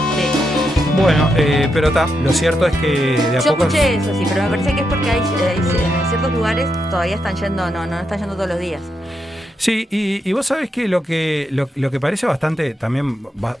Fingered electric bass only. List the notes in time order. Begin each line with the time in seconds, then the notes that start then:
Already playing: D2
0.76 D3
0.99 A1
1.42 D#2
1.86 E2
2.73 E2
3.60 F#2
3.81 G2
4.45 F#2
4.68 G2
5.56 F2
5.78 E2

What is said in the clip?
Sí. Bueno, eh, pero está. Lo cierto es que de a Yo poco. escuché eso, sí, pero me parece que es porque hay, hay- en ciertos lugares todavía están yendo, no, no están yendo todos los días. Sí, y, y vos sabés que lo que lo, lo que parece bastante también ba-